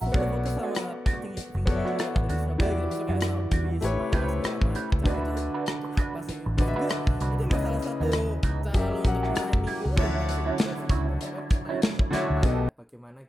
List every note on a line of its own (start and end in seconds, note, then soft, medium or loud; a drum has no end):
0.00 0.12 A#1 medium
0.00 0.16 F#3 medium
0.00 0.12 F#4 medium
0.00 0.16 A#4 medium
0.00 0.14 C#5 medium
0.00 0.16 E5 medium
0.00 0.16 F#5 medium
0.00 0.16 A#5 medium
0.00 0.16 B5 medium
0.00 muted clean electric guitar stroke soft
0.12 0.56 B1 medium
0.12 0.32 A3 medium
0.12 1.21 B3 medium
0.12 0.32 D4 medium
0.12 1.21 F#4 medium
0.12 0.31 F#4 medium
0.12 1.22 A4 medium
0.12 1.23 C#5 medium
0.12 kick loud
0.12 closed hi-hat medium
0.16 1.23 D5 medium
0.33 muted clean electric guitar stroke soft
0.45 muted clean electric guitar stroke soft
0.45 closed hi-hat medium
0.63 0.73 A3 soft
0.63 0.73 D4 soft
0.63 0.73 F#4 medium
0.75 muted clean electric guitar stroke soft
0.75 cross-stick loud
0.75 closed hi-hat medium
0.94 muted clean electric guitar stroke soft
1.06 1.24 A3 medium
1.06 1.24 D4 medium
1.06 1.23 F#4 medium
1.06 kick medium
1.06 closed hi-hat medium
1.24 muted clean electric guitar stroke soft
1.37 muted clean electric guitar stroke soft
1.37 muted fingered electric bass stroke soft
1.37 closed hi-hat medium
1.55 1.81 F#1 medium
1.55 muted clean electric guitar stroke soft
1.66 2.48 B3 medium
1.66 2.49 F#4 medium
1.66 2.49 A4 medium
1.66 2.49 C#5 medium
1.66 1.76 D5 medium
1.66 kick medium
1.66 closed hi-hat medium
1.76 2.53 E5 medium
1.85 1.97 A3 medium
1.85 1.98 D4 medium
1.85 1.98 F#4 medium
1.85 cross-stick soft
1.99 muted clean electric guitar stroke soft
1.99 cross-stick loud
1.99 closed hi-hat medium
2.16 2.27 A1 medium
2.16 kick medium
2.29 2.55 D#2 medium
2.29 2.43 A3 soft
2.29 2.43 D4 medium
2.29 2.43 F#4 medium
2.29 closed hi-hat medium
2.47 muted clean electric guitar stroke soft
2.58 2.86 E2 medium
2.58 3.67 E3 medium
2.58 2.77 G3 medium
2.58 2.78 D4 medium
2.58 3.68 E4 medium
2.58 3.68 F#4 medium
2.58 2.77 F#4 medium
2.58 3.69 G4 medium
2.58 3.69 D5 medium
2.58 kick loud
2.58 closed hi-hat medium
2.78 muted clean electric guitar stroke soft
2.91 muted clean electric guitar stroke soft
2.91 closed hi-hat medium
3.09 3.46 F#2 medium
3.09 3.19 G3 soft
3.09 3.19 D4 soft
3.09 3.19 F#4 medium
3.21 muted clean electric guitar stroke soft
3.21 cross-stick loud
3.21 closed hi-hat medium
3.40 muted clean electric guitar stroke soft
3.51 3.78 E2 medium
3.51 3.70 G3 medium
3.51 3.70 D4 medium
3.51 3.70 F#4 medium
3.51 kick medium
3.51 closed hi-hat medium
3.71 muted clean electric guitar stroke soft
3.81 3.98 A1 medium
3.81 4.09 A3 medium
3.81 4.09 E4 medium
3.81 4.10 G4 medium
3.81 4.11 B4 medium
3.81 4.11 C#5 medium
3.81 muted clean electric guitar stroke soft
3.81 closed hi-hat medium
4.01 muted clean electric guitar stroke soft
4.12 4.40 C#2 medium
4.12 4.94 A3 medium
4.12 4.31 C#4 medium
4.12 4.95 E4 medium
4.12 4.30 G4 medium
4.12 4.95 G4 medium
4.12 4.29 B4 medium
4.12 4.96 B4 medium
4.12 4.22 C5 medium
4.12 kick medium
4.12 closed hi-hat medium
4.22 4.99 C#5 medium
4.31 muted clean electric guitar stroke soft
4.44 muted clean electric guitar stroke soft
4.44 muted fingered electric bass stroke soft
4.44 cross-stick loud
4.44 closed hi-hat medium
4.61 4.73 A1 medium
4.61 kick medium
4.75 4.89 C#4 soft
4.75 4.89 G4 medium
4.75 4.89 B4 medium
4.75 closed hi-hat medium
4.92 5.04 C#2 medium
4.92 muted clean electric guitar stroke soft
4.92 kick medium
5.04 5.47 D2 medium
5.04 6.13 D3 medium
5.04 6.13 D4 medium
5.04 5.24 D4 medium
5.04 6.14 F#4 medium
5.04 5.23 F#4 medium
5.04 6.14 B4 medium
5.04 5.22 B4 medium
5.04 kick loud
5.04 closed hi-hat medium
5.08 5.14 D#5 medium
5.14 6.18 E5 medium
5.24 muted clean electric guitar stroke soft
5.36 muted clean electric guitar stroke soft
5.36 closed hi-hat medium
5.54 5.65 D4 soft
5.54 5.65 F#4 soft
5.54 5.64 B4 medium
5.66 muted clean electric guitar stroke soft
5.66 cross-stick loud
5.66 closed hi-hat medium
5.85 muted clean electric guitar stroke soft
5.97 6.15 D4 medium
5.97 6.15 F#4 medium
5.97 6.14 B4 medium
5.97 kick medium
5.97 closed hi-hat medium
6.15 muted clean electric guitar stroke soft
6.28 muted clean electric guitar stroke soft
6.28 muted fingered electric bass stroke soft
6.28 closed hi-hat medium
6.46 6.73 A1 medium
6.46 muted clean electric guitar stroke soft
6.57 7.40 D3 medium
6.57 7.41 D4 medium
6.57 7.41 F#4 medium
6.57 7.42 B4 medium
6.57 6.68 D#5 medium
6.57 kick medium
6.57 closed hi-hat medium
6.68 7.45 E5 medium
6.76 6.89 D4 medium
6.76 6.89 F#4 medium
6.76 6.89 B4 medium
6.89 muted clean electric guitar stroke soft
6.89 cross-stick loud
6.89 closed hi-hat medium
7.07 7.19 B1 medium
7.07 kick medium
7.20 7.47 C2 medium
7.20 7.35 D4 medium
7.20 7.35 F#4 medium
7.20 7.35 B4 medium
7.20 closed hi-hat medium
7.38 muted clean electric guitar stroke soft
7.50 7.78 C#2 medium
7.50 8.59 C#3 medium
7.50 7.69 E3 medium
7.50 7.69 B3 medium
7.50 8.59 C#4 medium
7.50 7.68 D#4 medium
7.50 8.60 E4 medium
7.50 8.60 B4 medium
7.50 8.61 D#5 medium
7.50 kick loud
7.50 closed hi-hat medium
7.70 muted clean electric guitar stroke soft
7.82 muted clean electric guitar stroke soft
7.82 closed hi-hat medium
8.00 8.38 D#2 medium
8.00 8.11 E3 soft
8.00 8.11 B3 soft
8.00 8.10 D#4 medium
8.12 muted clean electric guitar stroke soft
8.12 cross-stick loud
8.12 closed hi-hat medium
8.31 muted clean electric guitar stroke soft
8.43 8.70 C#2 medium
8.43 8.61 E3 medium
8.43 8.61 B3 medium
8.43 8.61 D#4 medium
8.43 kick medium
8.43 closed hi-hat medium
8.62 muted clean electric guitar stroke soft
8.73 8.90 F#1 medium
8.73 9.01 F#3 medium
8.73 9.01 C#4 medium
8.73 9.02 G4 medium
8.73 9.02 A#4 medium
8.73 9.03 E5 medium
8.73 muted clean electric guitar stroke soft
8.73 kick medium
8.73 closed hi-hat medium
8.92 muted clean electric guitar stroke soft
9.04 9.31 A#1 medium
9.04 9.86 F#3 medium
9.04 9.87 C#4 medium
9.04 9.87 G4 medium
9.04 9.88 A#4 medium
9.04 9.88 F#5 medium
9.04 kick medium
9.04 closed hi-hat medium
9.23 9.35 A#3 medium
9.23 9.36 E4 medium
9.23 9.36 G4 medium
9.23 cross-stick soft
9.36 muted clean electric guitar stroke soft
9.36 muted fingered electric bass stroke soft
9.36 cross-stick loud
9.36 closed hi-hat medium
9.53 9.65 F#1 medium
9.53 kick medium
9.67 9.81 A#3 soft
9.67 9.81 E4 soft
9.67 9.81 G4 medium
9.67 cross-stick soft
9.67 open hi-hat medium
9.85 9.96 C#2 medium
9.85 muted clean electric guitar stroke soft
9.96 10.50 D2 medium
9.96 11.05 D3 medium
9.96 10.15 F#3 medium
9.96 12.41 F#3 medium
9.96 10.15 C#4 medium
9.96 11.05 D4 medium
9.96 12.42 D4 medium
9.96 10.05 E4 medium
9.96 10.14 E4 medium
9.96 12.41 E4 medium
9.96 11.06 C#5 medium
9.96 12.42 C#5 medium
9.96 11.07 E5 loud
9.96 kick loud
9.96 crash loud
10.04 11.09 F#4 medium
10.16 muted clean electric guitar stroke soft
10.29 muted clean electric guitar stroke soft
10.29 closed hi-hat medium
10.46 10.56 F#3 soft
10.46 10.56 C#4 soft
10.46 10.56 E4 medium
10.58 muted clean electric guitar stroke soft
10.58 snare loud
10.58 closed hi-hat medium
10.78 muted clean electric guitar stroke soft
10.89 11.16 C#2 loud
10.89 11.07 F#3 medium
10.89 11.08 C#4 medium
10.89 11.07 E4 medium
10.89 kick medium
10.89 closed hi-hat medium
11.08 muted clean electric guitar stroke soft
11.21 muted clean electric guitar stroke soft
11.21 closed hi-hat medium
11.38 muted clean electric guitar stroke soft
11.51 kick medium
11.51 closed hi-hat medium
11.69 11.81 F#3 medium
11.69 11.81 C#4 medium
11.69 11.82 E4 medium
11.82 muted clean electric guitar stroke soft
11.82 snare loud
11.82 closed hi-hat medium
11.99 kick medium
12.11 12.38 D3 medium
12.11 12.26 F#3 medium
12.11 12.26 C#4 medium
12.11 12.39 D4 medium
12.11 12.27 E4 medium
12.11 12.39 F#4 medium
12.11 12.40 C#5 medium
12.11 muted fingered electric bass stroke soft
12.11 snare soft
12.11 closed hi-hat medium
12.15 12.41 E5 medium
12.30 12.41 D2 medium
12.30 muted clean electric guitar stroke soft
12.42 12.69 B1 loud
12.42 12.69 B2 medium
12.42 12.69 D#3 medium
12.42 12.69 A3 medium
12.42 12.69 B3 medium
12.42 12.60 D#4 medium
12.42 12.60 G4 medium
12.42 12.69 G4 medium
12.42 12.59 A4 medium
12.42 12.69 A4 medium
12.42 12.69 D#5 medium
12.42 kick loud
12.42 closed hi-hat medium
12.60 muted clean electric guitar stroke soft